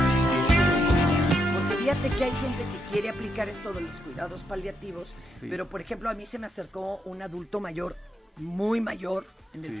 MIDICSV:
0, 0, Header, 1, 6, 480
1, 0, Start_track
1, 0, Tempo, 811908
1, 294, Time_signature, 4, 2, 24, 8
1, 5043, End_track
2, 0, Start_track
2, 0, Title_t, "Tonewheel organ"
2, 0, Program_c, 0, 16
2, 0, Note_on_c, 0, 72, 66
2, 0, Note_on_c, 0, 76, 58
2, 0, Note_on_c, 0, 79, 65
2, 0, Note_on_c, 0, 83, 67
2, 282, Note_off_c, 0, 72, 0
2, 282, Note_off_c, 0, 76, 0
2, 287, Note_on_c, 0, 77, 56
2, 288, Note_on_c, 0, 74, 65
2, 2191, Note_off_c, 0, 79, 0
2, 2193, Note_off_c, 0, 83, 0
2, 2221, Note_on_c, 0, 81, 61
2, 2225, Note_on_c, 0, 84, 65
2, 4107, Note_off_c, 0, 74, 0
2, 4107, Note_off_c, 0, 77, 0
2, 4117, Note_off_c, 0, 81, 0
2, 4120, Note_off_c, 0, 84, 0
2, 5043, End_track
3, 0, Start_track
3, 0, Title_t, "Sitar"
3, 0, Program_c, 1, 104
3, 0, Note_on_c, 1, 64, 86
3, 288, Note_off_c, 1, 64, 0
3, 290, Note_on_c, 1, 65, 87
3, 633, Note_off_c, 1, 65, 0
3, 633, Note_on_c, 1, 64, 87
3, 764, Note_off_c, 1, 64, 0
3, 771, Note_on_c, 1, 65, 92
3, 1005, Note_on_c, 1, 67, 100
3, 1020, Note_off_c, 1, 65, 0
3, 1071, Note_off_c, 1, 67, 0
3, 1249, Note_on_c, 1, 69, 86
3, 1725, Note_off_c, 1, 69, 0
3, 1728, Note_on_c, 1, 67, 89
3, 2093, Note_on_c, 1, 64, 71
3, 2102, Note_off_c, 1, 67, 0
3, 2213, Note_off_c, 1, 64, 0
3, 2215, Note_on_c, 1, 65, 80
3, 3631, Note_off_c, 1, 65, 0
3, 5043, End_track
4, 0, Start_track
4, 0, Title_t, "Overdriven electric guitar"
4, 0, Program_c, 2, 29
4, 0, Note_on_c, 2, 48, 76
4, 0, Note_on_c, 2, 55, 84
4, 45, Note_on_c, 2, 60, 67
4, 52, Note_on_c, 2, 64, 81
4, 53, Note_on_c, 2, 67, 86
4, 59, Note_on_c, 2, 72, 77
4, 166, Note_off_c, 2, 48, 0
4, 170, Note_off_c, 2, 55, 0
4, 275, Note_off_c, 2, 60, 0
4, 279, Note_off_c, 2, 64, 0
4, 279, Note_off_c, 2, 67, 0
4, 282, Note_off_c, 2, 72, 0
4, 284, Note_on_c, 2, 43, 86
4, 287, Note_on_c, 2, 50, 87
4, 291, Note_on_c, 2, 55, 97
4, 293, Note_on_c, 2, 59, 93
4, 296, Note_on_c, 2, 62, 100
4, 298, Note_on_c, 2, 67, 95
4, 522, Note_off_c, 2, 55, 0
4, 529, Note_off_c, 2, 59, 0
4, 529, Note_on_c, 2, 55, 71
4, 536, Note_off_c, 2, 67, 0
4, 536, Note_on_c, 2, 59, 72
4, 537, Note_off_c, 2, 62, 0
4, 540, Note_on_c, 2, 62, 72
4, 543, Note_on_c, 2, 67, 74
4, 637, Note_off_c, 2, 67, 0
4, 644, Note_on_c, 2, 67, 80
4, 646, Note_off_c, 2, 62, 0
4, 648, Note_off_c, 2, 59, 0
4, 648, Note_on_c, 2, 62, 72
4, 654, Note_off_c, 2, 55, 0
4, 655, Note_on_c, 2, 59, 66
4, 661, Note_on_c, 2, 55, 59
4, 756, Note_off_c, 2, 43, 0
4, 758, Note_off_c, 2, 50, 0
4, 760, Note_off_c, 2, 55, 0
4, 763, Note_on_c, 2, 43, 93
4, 764, Note_off_c, 2, 59, 0
4, 765, Note_on_c, 2, 50, 91
4, 767, Note_on_c, 2, 55, 93
4, 768, Note_off_c, 2, 67, 0
4, 770, Note_off_c, 2, 62, 0
4, 771, Note_on_c, 2, 59, 97
4, 772, Note_on_c, 2, 62, 89
4, 775, Note_on_c, 2, 67, 104
4, 999, Note_off_c, 2, 55, 0
4, 1005, Note_off_c, 2, 59, 0
4, 1006, Note_on_c, 2, 55, 62
4, 1012, Note_off_c, 2, 67, 0
4, 1012, Note_on_c, 2, 59, 63
4, 1013, Note_off_c, 2, 62, 0
4, 1016, Note_on_c, 2, 62, 69
4, 1019, Note_on_c, 2, 67, 74
4, 1124, Note_off_c, 2, 67, 0
4, 1131, Note_on_c, 2, 67, 67
4, 1136, Note_off_c, 2, 59, 0
4, 1139, Note_off_c, 2, 62, 0
4, 1140, Note_off_c, 2, 55, 0
4, 1141, Note_on_c, 2, 62, 65
4, 1143, Note_on_c, 2, 59, 59
4, 1147, Note_on_c, 2, 55, 55
4, 1249, Note_off_c, 2, 43, 0
4, 1250, Note_off_c, 2, 50, 0
4, 1362, Note_off_c, 2, 67, 0
4, 1369, Note_on_c, 2, 67, 69
4, 1374, Note_off_c, 2, 59, 0
4, 1375, Note_off_c, 2, 62, 0
4, 1378, Note_on_c, 2, 62, 65
4, 1381, Note_off_c, 2, 55, 0
4, 1381, Note_on_c, 2, 59, 69
4, 1388, Note_on_c, 2, 55, 58
4, 1491, Note_off_c, 2, 55, 0
4, 1498, Note_on_c, 2, 55, 72
4, 1499, Note_off_c, 2, 59, 0
4, 1506, Note_on_c, 2, 59, 64
4, 1507, Note_off_c, 2, 67, 0
4, 1509, Note_off_c, 2, 62, 0
4, 1511, Note_on_c, 2, 62, 77
4, 1514, Note_on_c, 2, 67, 73
4, 1604, Note_off_c, 2, 67, 0
4, 1612, Note_off_c, 2, 59, 0
4, 1612, Note_on_c, 2, 67, 74
4, 1614, Note_off_c, 2, 62, 0
4, 1616, Note_on_c, 2, 62, 68
4, 1617, Note_off_c, 2, 55, 0
4, 1619, Note_on_c, 2, 59, 67
4, 1624, Note_on_c, 2, 55, 64
4, 1733, Note_off_c, 2, 55, 0
4, 1734, Note_off_c, 2, 59, 0
4, 1734, Note_on_c, 2, 43, 92
4, 1734, Note_on_c, 2, 50, 79
4, 1739, Note_off_c, 2, 67, 0
4, 1740, Note_on_c, 2, 55, 92
4, 1741, Note_on_c, 2, 59, 100
4, 1744, Note_off_c, 2, 62, 0
4, 1746, Note_on_c, 2, 62, 103
4, 1746, Note_on_c, 2, 67, 95
4, 1843, Note_off_c, 2, 67, 0
4, 1850, Note_on_c, 2, 67, 64
4, 1855, Note_off_c, 2, 59, 0
4, 1855, Note_off_c, 2, 62, 0
4, 1857, Note_on_c, 2, 62, 63
4, 1860, Note_off_c, 2, 55, 0
4, 1862, Note_on_c, 2, 59, 62
4, 1867, Note_on_c, 2, 55, 54
4, 1962, Note_off_c, 2, 55, 0
4, 1969, Note_on_c, 2, 55, 83
4, 1971, Note_off_c, 2, 59, 0
4, 1977, Note_off_c, 2, 67, 0
4, 1978, Note_off_c, 2, 62, 0
4, 1978, Note_on_c, 2, 59, 83
4, 1980, Note_on_c, 2, 62, 80
4, 1984, Note_on_c, 2, 67, 87
4, 2095, Note_off_c, 2, 43, 0
4, 2095, Note_off_c, 2, 50, 0
4, 2198, Note_off_c, 2, 55, 0
4, 2202, Note_off_c, 2, 59, 0
4, 2205, Note_off_c, 2, 67, 0
4, 2206, Note_on_c, 2, 38, 96
4, 2211, Note_on_c, 2, 45, 88
4, 2215, Note_on_c, 2, 50, 96
4, 2217, Note_off_c, 2, 62, 0
4, 2218, Note_on_c, 2, 57, 97
4, 2219, Note_on_c, 2, 65, 88
4, 2220, Note_on_c, 2, 60, 98
4, 2438, Note_off_c, 2, 50, 0
4, 2445, Note_on_c, 2, 50, 76
4, 2449, Note_off_c, 2, 57, 0
4, 2449, Note_off_c, 2, 60, 0
4, 2456, Note_on_c, 2, 57, 66
4, 2456, Note_on_c, 2, 60, 70
4, 2457, Note_off_c, 2, 65, 0
4, 2464, Note_on_c, 2, 65, 79
4, 2564, Note_off_c, 2, 65, 0
4, 2568, Note_off_c, 2, 60, 0
4, 2571, Note_on_c, 2, 65, 81
4, 2574, Note_off_c, 2, 57, 0
4, 2575, Note_on_c, 2, 60, 61
4, 2578, Note_off_c, 2, 50, 0
4, 2581, Note_on_c, 2, 57, 60
4, 2585, Note_on_c, 2, 50, 59
4, 2682, Note_off_c, 2, 38, 0
4, 2686, Note_off_c, 2, 45, 0
4, 2687, Note_off_c, 2, 50, 0
4, 2689, Note_on_c, 2, 38, 85
4, 2690, Note_off_c, 2, 60, 0
4, 2692, Note_off_c, 2, 57, 0
4, 2694, Note_off_c, 2, 65, 0
4, 2694, Note_on_c, 2, 45, 92
4, 2695, Note_on_c, 2, 50, 88
4, 2697, Note_on_c, 2, 60, 98
4, 2699, Note_on_c, 2, 57, 92
4, 2701, Note_on_c, 2, 65, 88
4, 2920, Note_off_c, 2, 50, 0
4, 2927, Note_on_c, 2, 50, 63
4, 2929, Note_off_c, 2, 57, 0
4, 2932, Note_off_c, 2, 60, 0
4, 2935, Note_off_c, 2, 65, 0
4, 2936, Note_on_c, 2, 57, 68
4, 2940, Note_on_c, 2, 60, 73
4, 2943, Note_on_c, 2, 65, 71
4, 3039, Note_off_c, 2, 65, 0
4, 3046, Note_on_c, 2, 65, 68
4, 3048, Note_off_c, 2, 60, 0
4, 3054, Note_off_c, 2, 50, 0
4, 3054, Note_off_c, 2, 57, 0
4, 3055, Note_on_c, 2, 60, 60
4, 3062, Note_on_c, 2, 50, 63
4, 3062, Note_on_c, 2, 57, 64
4, 3172, Note_off_c, 2, 38, 0
4, 3174, Note_off_c, 2, 45, 0
4, 3282, Note_off_c, 2, 65, 0
4, 3286, Note_off_c, 2, 60, 0
4, 3289, Note_on_c, 2, 65, 68
4, 3291, Note_off_c, 2, 57, 0
4, 3293, Note_on_c, 2, 60, 71
4, 3297, Note_off_c, 2, 50, 0
4, 3298, Note_on_c, 2, 57, 63
4, 3304, Note_on_c, 2, 50, 53
4, 3401, Note_off_c, 2, 50, 0
4, 3404, Note_off_c, 2, 57, 0
4, 3408, Note_on_c, 2, 50, 68
4, 3409, Note_off_c, 2, 60, 0
4, 3411, Note_on_c, 2, 57, 73
4, 3413, Note_off_c, 2, 65, 0
4, 3417, Note_on_c, 2, 60, 77
4, 3420, Note_on_c, 2, 65, 81
4, 3526, Note_off_c, 2, 65, 0
4, 3531, Note_off_c, 2, 60, 0
4, 3533, Note_on_c, 2, 65, 73
4, 3537, Note_off_c, 2, 57, 0
4, 3538, Note_on_c, 2, 60, 74
4, 3540, Note_off_c, 2, 50, 0
4, 3544, Note_on_c, 2, 57, 69
4, 3547, Note_on_c, 2, 50, 63
4, 3648, Note_on_c, 2, 38, 90
4, 3650, Note_off_c, 2, 50, 0
4, 3651, Note_off_c, 2, 57, 0
4, 3651, Note_on_c, 2, 45, 92
4, 3652, Note_off_c, 2, 60, 0
4, 3656, Note_off_c, 2, 65, 0
4, 3657, Note_on_c, 2, 50, 90
4, 3658, Note_on_c, 2, 57, 91
4, 3659, Note_on_c, 2, 60, 86
4, 3663, Note_on_c, 2, 65, 97
4, 3761, Note_off_c, 2, 65, 0
4, 3768, Note_off_c, 2, 60, 0
4, 3768, Note_on_c, 2, 65, 63
4, 3772, Note_off_c, 2, 57, 0
4, 3776, Note_on_c, 2, 60, 68
4, 3778, Note_off_c, 2, 50, 0
4, 3779, Note_on_c, 2, 57, 66
4, 3785, Note_on_c, 2, 50, 55
4, 3879, Note_off_c, 2, 50, 0
4, 3882, Note_off_c, 2, 57, 0
4, 3886, Note_on_c, 2, 50, 77
4, 3888, Note_off_c, 2, 60, 0
4, 3890, Note_on_c, 2, 57, 80
4, 3893, Note_off_c, 2, 65, 0
4, 3896, Note_on_c, 2, 60, 87
4, 3900, Note_on_c, 2, 65, 84
4, 4011, Note_off_c, 2, 38, 0
4, 4012, Note_off_c, 2, 45, 0
4, 4115, Note_off_c, 2, 50, 0
4, 4117, Note_off_c, 2, 57, 0
4, 4120, Note_off_c, 2, 60, 0
4, 4122, Note_off_c, 2, 65, 0
4, 5043, End_track
5, 0, Start_track
5, 0, Title_t, "Fingered electric bass"
5, 0, Program_c, 3, 33
5, 0, Note_on_c, 3, 36, 75
5, 148, Note_off_c, 3, 36, 0
5, 291, Note_on_c, 3, 31, 99
5, 402, Note_off_c, 3, 31, 0
5, 532, Note_on_c, 3, 29, 108
5, 753, Note_off_c, 3, 29, 0
5, 765, Note_on_c, 3, 43, 91
5, 989, Note_off_c, 3, 43, 0
5, 1135, Note_on_c, 3, 31, 98
5, 1245, Note_off_c, 3, 31, 0
5, 1372, Note_on_c, 3, 31, 90
5, 1593, Note_off_c, 3, 31, 0
5, 1857, Note_on_c, 3, 31, 77
5, 2076, Note_off_c, 3, 31, 0
5, 2212, Note_on_c, 3, 26, 83
5, 2323, Note_off_c, 3, 26, 0
5, 2451, Note_on_c, 3, 36, 99
5, 2672, Note_off_c, 3, 36, 0
5, 2695, Note_on_c, 3, 38, 91
5, 2914, Note_off_c, 3, 38, 0
5, 3054, Note_on_c, 3, 26, 82
5, 3164, Note_off_c, 3, 26, 0
5, 3289, Note_on_c, 3, 26, 78
5, 3511, Note_off_c, 3, 26, 0
5, 3773, Note_on_c, 3, 26, 80
5, 3992, Note_off_c, 3, 26, 0
5, 5043, End_track
6, 0, Start_track
6, 0, Title_t, "Drums"
6, 52, Note_on_c, 9, 42, 61
6, 111, Note_off_c, 9, 42, 0
6, 288, Note_on_c, 9, 42, 95
6, 291, Note_on_c, 9, 36, 102
6, 347, Note_off_c, 9, 42, 0
6, 350, Note_off_c, 9, 36, 0
6, 529, Note_on_c, 9, 42, 67
6, 532, Note_on_c, 9, 36, 77
6, 588, Note_off_c, 9, 42, 0
6, 591, Note_off_c, 9, 36, 0
6, 772, Note_on_c, 9, 42, 95
6, 779, Note_on_c, 9, 38, 117
6, 831, Note_off_c, 9, 42, 0
6, 838, Note_off_c, 9, 38, 0
6, 1011, Note_on_c, 9, 42, 71
6, 1070, Note_off_c, 9, 42, 0
6, 1253, Note_on_c, 9, 42, 93
6, 1254, Note_on_c, 9, 36, 112
6, 1312, Note_off_c, 9, 42, 0
6, 1313, Note_off_c, 9, 36, 0
6, 1495, Note_on_c, 9, 42, 68
6, 1554, Note_off_c, 9, 42, 0
6, 1733, Note_on_c, 9, 42, 88
6, 1740, Note_on_c, 9, 38, 109
6, 1792, Note_off_c, 9, 42, 0
6, 1799, Note_off_c, 9, 38, 0
6, 1975, Note_on_c, 9, 42, 63
6, 2035, Note_off_c, 9, 42, 0
6, 2213, Note_on_c, 9, 36, 109
6, 2219, Note_on_c, 9, 38, 55
6, 2272, Note_off_c, 9, 36, 0
6, 2278, Note_off_c, 9, 38, 0
6, 2461, Note_on_c, 9, 38, 57
6, 2520, Note_off_c, 9, 38, 0
6, 2583, Note_on_c, 9, 38, 57
6, 2642, Note_off_c, 9, 38, 0
6, 2702, Note_on_c, 9, 38, 73
6, 2761, Note_off_c, 9, 38, 0
6, 2943, Note_on_c, 9, 38, 71
6, 3002, Note_off_c, 9, 38, 0
6, 3061, Note_on_c, 9, 38, 65
6, 3120, Note_off_c, 9, 38, 0
6, 3172, Note_on_c, 9, 36, 117
6, 3178, Note_on_c, 9, 38, 80
6, 3231, Note_off_c, 9, 36, 0
6, 3237, Note_off_c, 9, 38, 0
6, 3421, Note_on_c, 9, 38, 83
6, 3480, Note_off_c, 9, 38, 0
6, 3537, Note_on_c, 9, 38, 79
6, 3596, Note_off_c, 9, 38, 0
6, 3655, Note_on_c, 9, 38, 92
6, 3714, Note_off_c, 9, 38, 0
6, 3892, Note_on_c, 9, 38, 92
6, 3951, Note_off_c, 9, 38, 0
6, 4014, Note_on_c, 9, 38, 81
6, 4073, Note_off_c, 9, 38, 0
6, 5043, End_track
0, 0, End_of_file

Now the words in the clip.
antes bien, de bien irse. complicado. Porque fíjate que hay gente que quiere aplicar esto de los cuidados paliativos, Sí. pero por ejemplo a mí se me acercó un adulto mayor, muy mayor, en el Sí.